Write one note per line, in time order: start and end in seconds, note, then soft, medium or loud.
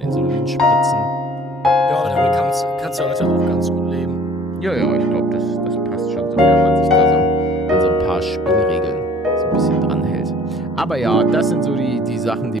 0.02 3.18 C#3 medium
0.02 3.20 C4 soft
0.09 3.20 D#4 soft
0.09 3.24 F4 soft
0.60 2.14 D#5 medium
0.60 1.64 F5 medium
0.60 1.34 A#5 loud
1.65 2.16 C5 medium
1.65 2.15 F5 medium
1.65 2.18 G#5 loud
2.16 2.98 G#4 medium
2.16 2.98 C5 medium
2.16 2.97 F5 medium
2.98 4.50 G#4 medium
2.98 4.50 C5 medium
2.98 4.49 D#5 medium
3.20 4.77 F2 medium
3.20 4.76 F3 soft
3.20 4.78 G#3 soft
3.20 4.78 D#4 medium
4.76 6.34 A#2 medium
4.76 6.35 F3 medium
4.80 6.36 G#3 medium
4.80 6.37 D4 medium
5.57 5.93 F4 soft
5.76 6.10 G#4 soft
5.96 6.20 A#4 soft
6.16 6.43 D5 medium
6.36 9.50 D#2 medium
6.36 9.50 D#3 soft
6.36 9.50 F#3 soft
6.36 9.51 C#4 medium
6.36 6.90 A#4 medium
6.36 6.89 C#5 medium
6.36 6.86 F5 medium
6.91 7.69 A#4 medium
6.91 8.42 C#5 medium
6.91 7.63 F#5 loud
7.69 8.46 F#4 medium
7.69 8.47 A#4 medium
7.69 8.48 D#5 medium
8.46 9.47 F#4 medium
8.46 9.47 A#4 medium
8.46 9.26 C#5 medium
9.25 10.78 G#4 medium
9.25 10.78 B4 medium
9.25 10.25 D#5 medium
9.51 11.08 F2 medium
9.51 11.08 D#3 medium
9.51 11.08 G#3 medium
9.51 11.09 B3 medium
11.02 12.59 A#2 medium
11.02 12.59 F3 medium
11.10 12.59 G#3 medium
11.10 12.59 D4 medium
11.87 12.48 F4 soft
12.29 12.59 G#4 soft